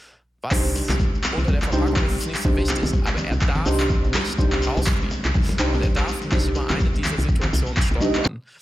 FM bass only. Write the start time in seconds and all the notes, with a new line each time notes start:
0.51 C2
0.89 C2
1.38 C2
1.72 C2
2.10 A#1
2.45 C2
2.83 C2
3.31 C2
3.66 C2
4.04 A#1
4.39 C2
4.77 C2
5.25 C2
5.59 C2
5.98 A#1
6.32 C2
6.70 C2
7.18 C2
7.53 C2
7.91 C2